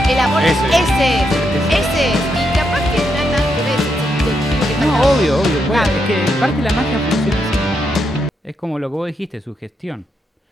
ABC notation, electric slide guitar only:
X:1
M:4/4
L:1/8
Q:1/4=144
K:Clyd
V:1 name="Electric slide guitar"
g a2 b g2 d2 | e3 =f3 d d- | d4- d z3 | z8 |
z8 |]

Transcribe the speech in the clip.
es. El amor Ese ese, es. es. Ese es. Y capaz que no nada que ver es el, del pibe que está al No, lado, obvio, obvio. puede- es que en parte la magia funciona así. Es como lo que vos dijiste, su gestión.